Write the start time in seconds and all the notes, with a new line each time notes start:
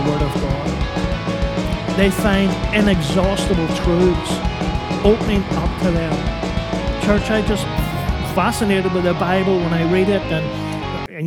Already playing: G#4 G#5
0.05 E1 E2 B2 E3, snare
0.20 E1 E2 B2 E3, kick, crash
0.35 E1 E2 B2 E3, snare
0.43 kick
0.50 E1 E2 B2 E3, kick, crash
0.65 C#2 E2 B2 E3, snare
0.81 E1 E2 B2 E3 C#4 C#5, kick, crash
0.96 A1 A2 E3 A3, snare
1.04 kick
1.12 A1 A2 E3 A3 B3 B4, kick, crash
1.27 A1 A2 E3 A3 C#4 C#5, snare
1.41 A1 A2 E3 A3, kick, crash
1.57 A1 A2 E3 A3 D#4 D#5, snare
1.65 kick
1.72 A1 A2 E3 A3 D#4 D#5, kick, crash
1.86 A1 A2 E3 A3 E5, snare
1.90 E4
2.01 A1 A2 E3 A3 F#4 F#5, kick, crash
2.17 A1 A2 E3 A3 E4 E5, snare
2.26 kick
2.33 A1 A2 E3 A3, kick, crash
2.48 A1 A2 E3 A3, snare
2.63 A1 A2 E3 A3, kick, crash
2.77 A1 A2 E3 A3, snare
2.86 kick
2.93 A1 A2 E3 A3, kick, crash
3.08 F#1 A2 E3 A3, snare
3.23 A1 A2 E3 A3 C#4 C#5, kick, crash
3.38 A1 A2 E3 A3, snare
3.46 kick
3.53 E1 E2 B2 E3 B3 B4, kick, crash
3.69 E1 E2 B2 E3 C#4 C#5, snare
3.82 E1 E2 B2 E3 C#4 C#5, kick, crash
3.99 E1 E2 B2 E3 D#4 D#5, snare
4.07 kick
4.14 E1 E2 B2 E3, kick, crash
4.27 E1 B2 E3 E4 E5, snare
4.31 E2
4.43 E1 E2 B2 E3 G#4 G#5, kick, crash
4.60 E1 E2 B2 E3 G#4 G#5, snare
4.68 kick
4.74 E1 E2 B2 E3, kick, crash
4.90 E1 E2 B2 E3, snare
5.04 E1 E2 B2 E3 F#5, kick, crash
5.20 E1 E2 B2 E3, snare
5.28 kick
5.35 E1 E2 B2 E3, kick, crash
5.51 C#2 E2 B2 E3, snare
5.66 E1 E2 B2 E3, kick, crash
5.82 A1 A2 E3 A3, snare
5.89 kick
5.96 A1 A2 E3 A3, kick, crash
6.12 A1 A2 E3 A3 F#4 F#5, snare
6.26 A1 A2 E3 A3 E4 E5, kick, crash
6.42 A1 A2 E3 A3 E4 E5, snare
6.50 kick
6.57 A1 A2 E3 A3, kick, crash
6.72 A1 A2 E3 A3, snare
6.79 C#4 C#5
6.87 A1 A2 E3 A3, kick, crash
7.02 A1 A2 E3 A3 B3 B4, snare
7.10 kick
7.17 G#1 G#2 D#3 G#3 C4 C5, kick, snare
7.31 G#1 G#2 D#3 G#3 C4 C5, snare
7.46 G#1 G#2 D#3 G#3 C#4 C#5, kick, high tom
7.63 G#1 G#2 D#3 G#3 D#4 D#5, high tom
7.77 G#1 G#2 D#3 G#3 F4 F5, kick, mid tom
7.92 F#1 G#2 D#3 G#3 F4 F5, mid tom
8.07 G#1 G#2 D#3 G#3 F#4 F#5, kick, floor tom
8.24 F1 G#2 D#3 G#3, floor tom
8.37 F#1 F#2 C#3 G#4 G#5
8.43 F#3
8.54 F#1
8.61 F#4 F#5
8.70 F#1
8.83 F#2 C#3 F#3 F#4 F#5
8.99 F#1 F#2 C#3 F#3
9.15 F#1 D#4 D#5
9.30 F#1 F4 F5
9.46 D#4 D#5
9.60 G#1 G#2 D#3 G#3
9.75 G#1 F4 F5
9.91 G#1 D#4 D#5
10.05 G#2 D#3 G#3
10.21 G#1 G#2 D#3 G#3 C4 C5
10.38 G#1
10.52 G#1 D#4 D#5
10.82 F#1 F#2 C#3 F#3 G#4 G#5
10.99 F#1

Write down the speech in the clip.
Word of God. They find inexhaustible truths opening up to them. Church, I just fascinated with the Bible when I read it, and, and